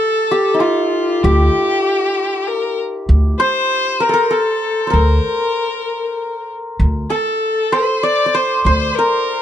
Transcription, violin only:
0, 0, Header, 1, 2, 480
1, 0, Start_track
1, 0, Tempo, 618557
1, 954, Time_signature, 3, 2, 24, 8
1, 7308, End_track
2, 0, Start_track
2, 0, Title_t, "Violin"
2, 0, Program_c, 0, 40
2, 0, Note_on_c, 0, 69, 85
2, 475, Note_on_c, 0, 65, 69
2, 487, Note_off_c, 0, 69, 0
2, 953, Note_on_c, 0, 67, 82
2, 964, Note_off_c, 0, 65, 0
2, 1913, Note_on_c, 0, 70, 74
2, 1925, Note_off_c, 0, 67, 0
2, 2154, Note_off_c, 0, 70, 0
2, 2632, Note_on_c, 0, 72, 96
2, 3119, Note_on_c, 0, 70, 80
2, 3130, Note_off_c, 0, 72, 0
2, 3360, Note_on_c, 0, 69, 76
2, 3371, Note_off_c, 0, 70, 0
2, 3838, Note_on_c, 0, 70, 77
2, 3850, Note_off_c, 0, 69, 0
2, 5035, Note_off_c, 0, 70, 0
2, 5506, Note_on_c, 0, 69, 81
2, 5993, Note_on_c, 0, 72, 75
2, 6004, Note_off_c, 0, 69, 0
2, 6232, Note_on_c, 0, 74, 85
2, 6244, Note_off_c, 0, 72, 0
2, 6474, Note_on_c, 0, 72, 74
2, 6485, Note_off_c, 0, 74, 0
2, 6701, Note_off_c, 0, 72, 0
2, 6706, Note_on_c, 0, 72, 75
2, 6944, Note_on_c, 0, 70, 85
2, 6956, Note_off_c, 0, 72, 0
2, 7308, Note_off_c, 0, 70, 0
2, 7308, End_track
0, 0, End_of_file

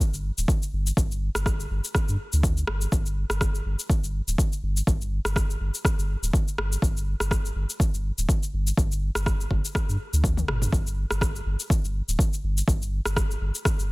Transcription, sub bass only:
0, 0, Header, 1, 2, 480
1, 0, Start_track
1, 0, Tempo, 487805
1, 955, Time_signature, 4, 2, 24, 8
1, 13694, End_track
2, 0, Start_track
2, 0, Title_t, "Sub bass"
2, 0, Program_c, 0, 38
2, 130, Note_on_c, 0, 31, 89
2, 302, Note_off_c, 0, 31, 0
2, 371, Note_on_c, 0, 26, 97
2, 450, Note_off_c, 0, 26, 0
2, 719, Note_on_c, 0, 31, 84
2, 902, Note_off_c, 0, 31, 0
2, 954, Note_on_c, 0, 31, 96
2, 1273, Note_off_c, 0, 31, 0
2, 1330, Note_on_c, 0, 31, 77
2, 1633, Note_off_c, 0, 31, 0
2, 1678, Note_on_c, 0, 31, 96
2, 1775, Note_off_c, 0, 31, 0
2, 2050, Note_on_c, 0, 43, 78
2, 2129, Note_off_c, 0, 43, 0
2, 2293, Note_on_c, 0, 38, 87
2, 2595, Note_off_c, 0, 38, 0
2, 2640, Note_on_c, 0, 31, 100
2, 2823, Note_off_c, 0, 31, 0
2, 2876, Note_on_c, 0, 31, 97
2, 3194, Note_off_c, 0, 31, 0
2, 3246, Note_on_c, 0, 31, 78
2, 3551, Note_off_c, 0, 31, 0
2, 3597, Note_on_c, 0, 31, 99
2, 3695, Note_off_c, 0, 31, 0
2, 3968, Note_on_c, 0, 31, 88
2, 4141, Note_off_c, 0, 31, 0
2, 4206, Note_on_c, 0, 26, 98
2, 4287, Note_off_c, 0, 26, 0
2, 4552, Note_on_c, 0, 31, 83
2, 4739, Note_off_c, 0, 31, 0
2, 4793, Note_on_c, 0, 31, 98
2, 5113, Note_off_c, 0, 31, 0
2, 5165, Note_on_c, 0, 31, 79
2, 5471, Note_off_c, 0, 31, 0
2, 5514, Note_on_c, 0, 31, 101
2, 5613, Note_off_c, 0, 31, 0
2, 5883, Note_on_c, 0, 31, 88
2, 6059, Note_off_c, 0, 31, 0
2, 6124, Note_on_c, 0, 26, 98
2, 6206, Note_off_c, 0, 26, 0
2, 6474, Note_on_c, 0, 31, 84
2, 6660, Note_off_c, 0, 31, 0
2, 6714, Note_on_c, 0, 31, 99
2, 7033, Note_off_c, 0, 31, 0
2, 7086, Note_on_c, 0, 31, 77
2, 7391, Note_off_c, 0, 31, 0
2, 7432, Note_on_c, 0, 31, 99
2, 7532, Note_off_c, 0, 31, 0
2, 7807, Note_on_c, 0, 31, 88
2, 7981, Note_off_c, 0, 31, 0
2, 8049, Note_on_c, 0, 26, 99
2, 8129, Note_off_c, 0, 26, 0
2, 8397, Note_on_c, 0, 31, 85
2, 8582, Note_off_c, 0, 31, 0
2, 8636, Note_on_c, 0, 31, 102
2, 8954, Note_off_c, 0, 31, 0
2, 9007, Note_on_c, 0, 31, 79
2, 9311, Note_off_c, 0, 31, 0
2, 9355, Note_on_c, 0, 31, 97
2, 9454, Note_off_c, 0, 31, 0
2, 9728, Note_on_c, 0, 43, 78
2, 9808, Note_off_c, 0, 43, 0
2, 9968, Note_on_c, 0, 38, 86
2, 10272, Note_off_c, 0, 38, 0
2, 10316, Note_on_c, 0, 31, 100
2, 10501, Note_off_c, 0, 31, 0
2, 10554, Note_on_c, 0, 31, 97
2, 10873, Note_off_c, 0, 31, 0
2, 10931, Note_on_c, 0, 31, 78
2, 11234, Note_off_c, 0, 31, 0
2, 11277, Note_on_c, 0, 31, 101
2, 11375, Note_off_c, 0, 31, 0
2, 11648, Note_on_c, 0, 31, 91
2, 11821, Note_off_c, 0, 31, 0
2, 11888, Note_on_c, 0, 26, 97
2, 11969, Note_off_c, 0, 26, 0
2, 12236, Note_on_c, 0, 31, 85
2, 12421, Note_off_c, 0, 31, 0
2, 12474, Note_on_c, 0, 31, 98
2, 12793, Note_off_c, 0, 31, 0
2, 12845, Note_on_c, 0, 31, 78
2, 13151, Note_off_c, 0, 31, 0
2, 13196, Note_on_c, 0, 31, 98
2, 13294, Note_off_c, 0, 31, 0
2, 13567, Note_on_c, 0, 31, 87
2, 13694, Note_off_c, 0, 31, 0
2, 13694, End_track
0, 0, End_of_file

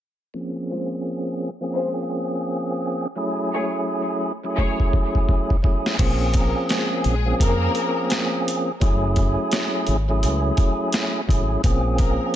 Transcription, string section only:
0, 0, Header, 1, 2, 480
1, 0, Start_track
1, 0, Key_signature, -5, "minor"
1, 0, Tempo, 705882
1, 235, Time_signature, 4, 2, 24, 8
1, 8399, End_track
2, 0, Start_track
2, 0, Title_t, "String section"
2, 0, Program_c, 0, 48
2, 472, Note_on_c, 0, 56, 88
2, 472, Note_on_c, 0, 65, 86
2, 472, Note_on_c, 0, 72, 103
2, 598, Note_off_c, 0, 65, 0
2, 599, Note_off_c, 0, 56, 0
2, 599, Note_off_c, 0, 72, 0
2, 1192, Note_on_c, 0, 56, 95
2, 1192, Note_on_c, 0, 65, 91
2, 1193, Note_on_c, 0, 72, 107
2, 1397, Note_off_c, 0, 56, 0
2, 1397, Note_off_c, 0, 65, 0
2, 1397, Note_off_c, 0, 72, 0
2, 2402, Note_on_c, 0, 68, 101
2, 2402, Note_on_c, 0, 73, 93
2, 2403, Note_on_c, 0, 57, 80
2, 2524, Note_off_c, 0, 68, 0
2, 2525, Note_off_c, 0, 57, 0
2, 2525, Note_off_c, 0, 73, 0
2, 3113, Note_on_c, 0, 57, 97
2, 3113, Note_on_c, 0, 68, 92
2, 3114, Note_on_c, 0, 73, 97
2, 3318, Note_off_c, 0, 57, 0
2, 3318, Note_off_c, 0, 68, 0
2, 3318, Note_off_c, 0, 73, 0
2, 4300, Note_on_c, 0, 58, 78
2, 4300, Note_on_c, 0, 70, 83
2, 4498, Note_off_c, 0, 58, 0
2, 4498, Note_off_c, 0, 70, 0
2, 4556, Note_on_c, 0, 56, 91
2, 4556, Note_on_c, 0, 68, 89
2, 4747, Note_off_c, 0, 68, 0
2, 4748, Note_off_c, 0, 56, 0
2, 4799, Note_on_c, 0, 56, 85
2, 4799, Note_on_c, 0, 68, 100
2, 4989, Note_off_c, 0, 56, 0
2, 4989, Note_off_c, 0, 68, 0
2, 5029, Note_on_c, 0, 58, 118
2, 5030, Note_on_c, 0, 70, 125
2, 5632, Note_off_c, 0, 58, 0
2, 5633, Note_off_c, 0, 70, 0
2, 8149, Note_on_c, 0, 58, 73
2, 8149, Note_on_c, 0, 70, 88
2, 8343, Note_off_c, 0, 58, 0
2, 8343, Note_off_c, 0, 70, 0
2, 8399, End_track
0, 0, End_of_file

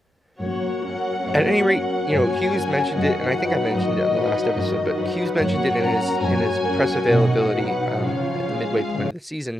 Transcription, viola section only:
0, 0, Header, 1, 2, 480
1, 0, Start_track
1, 0, Key_signature, 6, "major"
1, 0, Tempo, 858369
1, 232, Time_signature, 3, 2, 24, 8
1, 1188, Tempo, 820793
1, 3588, Tempo, 874636
1, 4068, Tempo, 953895
1, 5076, End_track
2, 0, Start_track
2, 0, Title_t, "Viola section"
2, 0, Program_c, 0, 48
2, 229, Note_on_c, 0, 66, 30
2, 231, Note_on_c, 0, 58, 30
2, 456, Note_off_c, 0, 66, 0
2, 457, Note_off_c, 0, 58, 0
2, 474, Note_on_c, 0, 54, 29
2, 474, Note_on_c, 0, 61, 30
2, 713, Note_off_c, 0, 54, 0
2, 714, Note_off_c, 0, 61, 0
2, 714, Note_on_c, 0, 66, 27
2, 717, Note_on_c, 0, 58, 28
2, 950, Note_on_c, 0, 61, 34
2, 951, Note_off_c, 0, 66, 0
2, 951, Note_on_c, 0, 54, 33
2, 953, Note_off_c, 0, 58, 0
2, 1186, Note_on_c, 0, 66, 33
2, 1187, Note_on_c, 0, 58, 30
2, 1188, Note_off_c, 0, 54, 0
2, 1188, Note_off_c, 0, 61, 0
2, 1414, Note_off_c, 0, 58, 0
2, 1414, Note_off_c, 0, 66, 0
2, 1433, Note_on_c, 0, 54, 31
2, 1436, Note_on_c, 0, 61, 28
2, 1673, Note_off_c, 0, 54, 0
2, 1674, Note_off_c, 0, 61, 0
2, 1683, Note_on_c, 0, 66, 33
2, 1687, Note_on_c, 0, 51, 34
2, 1899, Note_off_c, 0, 66, 0
2, 1902, Note_off_c, 0, 51, 0
2, 1918, Note_on_c, 0, 63, 38
2, 1921, Note_on_c, 0, 54, 38
2, 2150, Note_off_c, 0, 63, 0
2, 2152, Note_off_c, 0, 54, 0
2, 2156, Note_on_c, 0, 51, 36
2, 2156, Note_on_c, 0, 66, 36
2, 2383, Note_on_c, 0, 54, 42
2, 2386, Note_off_c, 0, 51, 0
2, 2386, Note_off_c, 0, 66, 0
2, 2388, Note_on_c, 0, 63, 41
2, 2617, Note_off_c, 0, 54, 0
2, 2620, Note_off_c, 0, 63, 0
2, 2622, Note_on_c, 0, 66, 39
2, 2623, Note_on_c, 0, 51, 41
2, 2843, Note_off_c, 0, 66, 0
2, 2844, Note_off_c, 0, 51, 0
2, 2862, Note_on_c, 0, 63, 38
2, 2864, Note_on_c, 0, 54, 37
2, 3105, Note_off_c, 0, 63, 0
2, 3106, Note_off_c, 0, 54, 0
2, 3108, Note_on_c, 0, 66, 42
2, 3112, Note_on_c, 0, 58, 42
2, 3332, Note_off_c, 0, 66, 0
2, 3333, Note_off_c, 0, 58, 0
2, 3339, Note_on_c, 0, 61, 41
2, 3343, Note_on_c, 0, 54, 36
2, 3583, Note_on_c, 0, 58, 36
2, 3584, Note_off_c, 0, 61, 0
2, 3586, Note_off_c, 0, 54, 0
2, 3587, Note_on_c, 0, 66, 36
2, 3820, Note_off_c, 0, 58, 0
2, 3822, Note_off_c, 0, 66, 0
2, 3824, Note_on_c, 0, 54, 42
2, 3824, Note_on_c, 0, 61, 42
2, 4068, Note_on_c, 0, 66, 36
2, 4069, Note_off_c, 0, 54, 0
2, 4069, Note_off_c, 0, 61, 0
2, 4071, Note_on_c, 0, 51, 37
2, 4283, Note_off_c, 0, 66, 0
2, 4285, Note_off_c, 0, 51, 0
2, 4297, Note_on_c, 0, 54, 30
2, 4301, Note_on_c, 0, 63, 30
2, 4533, Note_on_c, 0, 53, 30
2, 4536, Note_off_c, 0, 54, 0
2, 4538, Note_off_c, 0, 63, 0
2, 4538, Note_on_c, 0, 61, 28
2, 4761, Note_off_c, 0, 53, 0
2, 4764, Note_off_c, 0, 61, 0
2, 4777, Note_on_c, 0, 65, 28
2, 4779, Note_on_c, 0, 56, 29
2, 5015, Note_on_c, 0, 53, 24
2, 5015, Note_on_c, 0, 61, 27
2, 5025, Note_off_c, 0, 65, 0
2, 5026, Note_off_c, 0, 56, 0
2, 5076, Note_off_c, 0, 53, 0
2, 5076, Note_off_c, 0, 61, 0
2, 5076, End_track
0, 0, End_of_file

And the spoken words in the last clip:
At any rate, you know, Hughes mentioned it, and I think I mentioned it in the last episode, but Hughes mentioned it in his in his press availability um, at the midway point of the season.